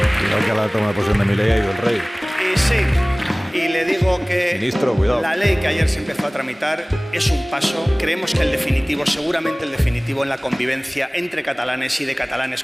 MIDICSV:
0, 0, Header, 1, 5, 480
1, 0, Start_track
1, 0, Key_signature, -4, "minor"
1, 0, Tempo, 722892
1, 1702, Time_signature, 4, 2, 24, 8
1, 7107, End_track
2, 0, Start_track
2, 0, Title_t, "Hollow-body jazz guitar"
2, 0, Program_c, 0, 26
2, 41, Note_on_c, 0, 68, 90
2, 278, Note_off_c, 0, 68, 0
2, 281, Note_on_c, 0, 70, 96
2, 518, Note_off_c, 0, 70, 0
2, 521, Note_on_c, 0, 68, 93
2, 671, Note_off_c, 0, 68, 0
2, 674, Note_on_c, 0, 67, 96
2, 759, Note_off_c, 0, 67, 0
2, 759, Note_on_c, 0, 68, 91
2, 919, Note_off_c, 0, 68, 0
2, 919, Note_on_c, 0, 67, 83
2, 994, Note_off_c, 0, 67, 0
2, 994, Note_on_c, 0, 65, 82
2, 1473, Note_off_c, 0, 65, 0
2, 1475, Note_on_c, 0, 63, 77
2, 1716, Note_off_c, 0, 63, 0
2, 1718, Note_on_c, 0, 67, 88
2, 1934, Note_off_c, 0, 67, 0
2, 1959, Note_on_c, 0, 65, 87
2, 2116, Note_off_c, 0, 65, 0
2, 2116, Note_on_c, 0, 63, 68
2, 2352, Note_off_c, 0, 63, 0
2, 2355, Note_on_c, 0, 65, 68
2, 3040, Note_off_c, 0, 65, 0
2, 4599, Note_on_c, 0, 68, 93
2, 4756, Note_off_c, 0, 68, 0
2, 4756, Note_on_c, 0, 67, 75
2, 4833, Note_off_c, 0, 67, 0
2, 4840, Note_on_c, 0, 65, 71
2, 4995, Note_off_c, 0, 65, 0
2, 4995, Note_on_c, 0, 63, 75
2, 5234, Note_off_c, 0, 63, 0
2, 5235, Note_on_c, 0, 67, 76
2, 5313, Note_off_c, 0, 67, 0
2, 5316, Note_on_c, 0, 68, 83
2, 5357, Note_off_c, 0, 68, 0
2, 5474, Note_on_c, 0, 70, 83
2, 5552, Note_off_c, 0, 70, 0
2, 5556, Note_on_c, 0, 72, 103
2, 6273, Note_off_c, 0, 72, 0
2, 6276, Note_on_c, 0, 73, 95
2, 6962, Note_off_c, 0, 73, 0
2, 7107, End_track
3, 0, Start_track
3, 0, Title_t, "Upright piano"
3, 0, Program_c, 1, 0
3, 0, Note_on_c, 1, 53, 60
3, 0, Note_on_c, 1, 56, 61
3, 0, Note_on_c, 1, 60, 55
3, 0, Note_on_c, 1, 63, 59
3, 0, Note_on_c, 1, 79, 65
3, 1669, Note_off_c, 1, 53, 0
3, 1673, Note_off_c, 1, 56, 0
3, 1677, Note_off_c, 1, 60, 0
3, 1681, Note_off_c, 1, 63, 0
3, 1685, Note_off_c, 1, 79, 0
3, 1687, Note_on_c, 1, 55, 67
3, 1694, Note_on_c, 1, 58, 59
3, 1703, Note_on_c, 1, 60, 57
3, 1710, Note_on_c, 1, 63, 56
3, 1718, Note_on_c, 1, 67, 65
3, 3108, Note_off_c, 1, 55, 0
3, 3112, Note_off_c, 1, 58, 0
3, 3116, Note_off_c, 1, 60, 0
3, 3120, Note_off_c, 1, 63, 0
3, 3123, Note_off_c, 1, 67, 0
3, 3133, Note_on_c, 1, 55, 61
3, 3136, Note_on_c, 1, 58, 54
3, 3140, Note_on_c, 1, 60, 51
3, 3144, Note_on_c, 1, 63, 55
3, 3148, Note_on_c, 1, 67, 63
3, 3606, Note_on_c, 1, 53, 75
3, 3610, Note_off_c, 1, 60, 0
3, 3613, Note_on_c, 1, 56, 69
3, 3617, Note_off_c, 1, 55, 0
3, 3619, Note_off_c, 1, 58, 0
3, 3619, Note_off_c, 1, 63, 0
3, 3620, Note_on_c, 1, 60, 69
3, 3625, Note_off_c, 1, 67, 0
3, 3629, Note_on_c, 1, 63, 74
3, 3635, Note_on_c, 1, 67, 83
3, 5027, Note_off_c, 1, 53, 0
3, 5031, Note_off_c, 1, 56, 0
3, 5035, Note_off_c, 1, 60, 0
3, 5039, Note_off_c, 1, 63, 0
3, 5042, Note_off_c, 1, 67, 0
3, 5054, Note_on_c, 1, 53, 49
3, 5056, Note_on_c, 1, 56, 44
3, 5061, Note_on_c, 1, 60, 47
3, 5065, Note_on_c, 1, 63, 46
3, 5070, Note_on_c, 1, 67, 50
3, 5514, Note_off_c, 1, 53, 0
3, 5524, Note_on_c, 1, 53, 59
3, 5532, Note_on_c, 1, 58, 58
3, 5538, Note_off_c, 1, 63, 0
3, 5539, Note_off_c, 1, 56, 0
3, 5540, Note_on_c, 1, 61, 55
3, 5542, Note_off_c, 1, 60, 0
3, 5546, Note_off_c, 1, 67, 0
3, 5548, Note_on_c, 1, 63, 58
3, 5556, Note_on_c, 1, 67, 64
3, 7107, Note_off_c, 1, 53, 0
3, 7107, Note_off_c, 1, 58, 0
3, 7107, Note_off_c, 1, 61, 0
3, 7107, Note_off_c, 1, 63, 0
3, 7107, Note_off_c, 1, 67, 0
3, 7107, End_track
4, 0, Start_track
4, 0, Title_t, "Upright bass"
4, 0, Program_c, 2, 32
4, 0, Note_on_c, 2, 41, 99
4, 137, Note_off_c, 2, 41, 0
4, 742, Note_on_c, 2, 46, 97
4, 957, Note_off_c, 2, 46, 0
4, 1704, Note_on_c, 2, 36, 101
4, 2058, Note_off_c, 2, 36, 0
4, 2666, Note_on_c, 2, 43, 87
4, 2879, Note_off_c, 2, 43, 0
4, 3624, Note_on_c, 2, 41, 99
4, 3978, Note_off_c, 2, 41, 0
4, 4583, Note_on_c, 2, 44, 85
4, 4797, Note_off_c, 2, 44, 0
4, 5542, Note_on_c, 2, 39, 95
4, 5896, Note_off_c, 2, 39, 0
4, 6503, Note_on_c, 2, 46, 89
4, 6717, Note_off_c, 2, 46, 0
4, 7107, End_track
5, 0, Start_track
5, 0, Title_t, "Drums"
5, 19, Note_on_c, 9, 36, 84
5, 85, Note_off_c, 9, 36, 0
5, 185, Note_on_c, 9, 51, 55
5, 197, Note_on_c, 9, 38, 31
5, 251, Note_off_c, 9, 51, 0
5, 263, Note_off_c, 9, 38, 0
5, 268, Note_on_c, 9, 44, 54
5, 268, Note_on_c, 9, 51, 78
5, 270, Note_on_c, 9, 38, 110
5, 334, Note_off_c, 9, 44, 0
5, 334, Note_off_c, 9, 51, 0
5, 336, Note_off_c, 9, 38, 0
5, 662, Note_on_c, 9, 51, 61
5, 728, Note_off_c, 9, 51, 0
5, 741, Note_on_c, 9, 51, 60
5, 807, Note_off_c, 9, 51, 0
5, 983, Note_on_c, 9, 36, 81
5, 1049, Note_off_c, 9, 36, 0
5, 1135, Note_on_c, 9, 51, 57
5, 1202, Note_off_c, 9, 51, 0
5, 1229, Note_on_c, 9, 44, 51
5, 1229, Note_on_c, 9, 51, 67
5, 1237, Note_on_c, 9, 38, 101
5, 1295, Note_off_c, 9, 44, 0
5, 1295, Note_off_c, 9, 51, 0
5, 1303, Note_off_c, 9, 38, 0
5, 1626, Note_on_c, 9, 51, 64
5, 1692, Note_off_c, 9, 51, 0
5, 1702, Note_on_c, 9, 51, 60
5, 1703, Note_on_c, 9, 36, 101
5, 1768, Note_off_c, 9, 51, 0
5, 1769, Note_off_c, 9, 36, 0
5, 1872, Note_on_c, 9, 38, 30
5, 1938, Note_off_c, 9, 38, 0
5, 1939, Note_on_c, 9, 36, 84
5, 2006, Note_off_c, 9, 36, 0
5, 2106, Note_on_c, 9, 51, 55
5, 2118, Note_on_c, 9, 38, 31
5, 2173, Note_off_c, 9, 51, 0
5, 2185, Note_off_c, 9, 38, 0
5, 2189, Note_on_c, 9, 44, 55
5, 2189, Note_on_c, 9, 51, 73
5, 2191, Note_on_c, 9, 38, 111
5, 2255, Note_off_c, 9, 44, 0
5, 2255, Note_off_c, 9, 51, 0
5, 2258, Note_off_c, 9, 38, 0
5, 2584, Note_on_c, 9, 51, 62
5, 2650, Note_off_c, 9, 51, 0
5, 2662, Note_on_c, 9, 51, 60
5, 2666, Note_on_c, 9, 36, 85
5, 2728, Note_off_c, 9, 51, 0
5, 2733, Note_off_c, 9, 36, 0
5, 3056, Note_on_c, 9, 51, 53
5, 3122, Note_off_c, 9, 51, 0
5, 3147, Note_on_c, 9, 44, 53
5, 3147, Note_on_c, 9, 51, 73
5, 3156, Note_on_c, 9, 38, 108
5, 3213, Note_off_c, 9, 44, 0
5, 3213, Note_off_c, 9, 51, 0
5, 3222, Note_off_c, 9, 38, 0
5, 3303, Note_on_c, 9, 36, 85
5, 3369, Note_off_c, 9, 36, 0
5, 3543, Note_on_c, 9, 51, 59
5, 3610, Note_off_c, 9, 51, 0
5, 3623, Note_on_c, 9, 36, 89
5, 3623, Note_on_c, 9, 51, 61
5, 3689, Note_off_c, 9, 36, 0
5, 3690, Note_off_c, 9, 51, 0
5, 3791, Note_on_c, 9, 38, 30
5, 3857, Note_off_c, 9, 38, 0
5, 3859, Note_on_c, 9, 36, 87
5, 3925, Note_off_c, 9, 36, 0
5, 4023, Note_on_c, 9, 51, 55
5, 4035, Note_on_c, 9, 38, 30
5, 4090, Note_off_c, 9, 51, 0
5, 4102, Note_off_c, 9, 38, 0
5, 4108, Note_on_c, 9, 44, 54
5, 4108, Note_on_c, 9, 51, 70
5, 4110, Note_on_c, 9, 38, 106
5, 4174, Note_off_c, 9, 44, 0
5, 4174, Note_off_c, 9, 51, 0
5, 4176, Note_off_c, 9, 38, 0
5, 4503, Note_on_c, 9, 51, 62
5, 4569, Note_off_c, 9, 51, 0
5, 4582, Note_on_c, 9, 51, 63
5, 4648, Note_off_c, 9, 51, 0
5, 4822, Note_on_c, 9, 36, 84
5, 4889, Note_off_c, 9, 36, 0
5, 4973, Note_on_c, 9, 51, 55
5, 5040, Note_off_c, 9, 51, 0
5, 5064, Note_on_c, 9, 44, 48
5, 5064, Note_on_c, 9, 51, 65
5, 5072, Note_on_c, 9, 38, 119
5, 5130, Note_off_c, 9, 44, 0
5, 5130, Note_off_c, 9, 51, 0
5, 5139, Note_off_c, 9, 38, 0
5, 5221, Note_on_c, 9, 36, 84
5, 5287, Note_off_c, 9, 36, 0
5, 5460, Note_on_c, 9, 51, 63
5, 5467, Note_on_c, 9, 38, 34
5, 5526, Note_off_c, 9, 51, 0
5, 5533, Note_off_c, 9, 38, 0
5, 5539, Note_on_c, 9, 51, 65
5, 5541, Note_on_c, 9, 36, 100
5, 5605, Note_off_c, 9, 51, 0
5, 5607, Note_off_c, 9, 36, 0
5, 5709, Note_on_c, 9, 38, 33
5, 5776, Note_off_c, 9, 38, 0
5, 5777, Note_on_c, 9, 36, 91
5, 5843, Note_off_c, 9, 36, 0
5, 5940, Note_on_c, 9, 51, 55
5, 5952, Note_on_c, 9, 38, 32
5, 6006, Note_off_c, 9, 51, 0
5, 6018, Note_off_c, 9, 38, 0
5, 6024, Note_on_c, 9, 44, 53
5, 6024, Note_on_c, 9, 51, 73
5, 6026, Note_on_c, 9, 38, 109
5, 6091, Note_off_c, 9, 44, 0
5, 6091, Note_off_c, 9, 51, 0
5, 6093, Note_off_c, 9, 38, 0
5, 6419, Note_on_c, 9, 51, 63
5, 6485, Note_off_c, 9, 51, 0
5, 6497, Note_on_c, 9, 51, 63
5, 6503, Note_on_c, 9, 36, 82
5, 6563, Note_off_c, 9, 51, 0
5, 6569, Note_off_c, 9, 36, 0
5, 6889, Note_on_c, 9, 51, 58
5, 6955, Note_off_c, 9, 51, 0
5, 6981, Note_on_c, 9, 44, 49
5, 6981, Note_on_c, 9, 51, 72
5, 6990, Note_on_c, 9, 38, 117
5, 7047, Note_off_c, 9, 44, 0
5, 7047, Note_off_c, 9, 51, 0
5, 7056, Note_off_c, 9, 38, 0
5, 7107, End_track
0, 0, End_of_file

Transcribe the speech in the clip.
Cuidado que a la toma de posesión de Milei ha ido el rey. Y sí, y le digo que Ministro, cuidado. la ley que ayer se empezó a tramitar es un paso. Creemos que el definitivo, seguramente el definitivo en la convivencia entre catalanes y de catalanes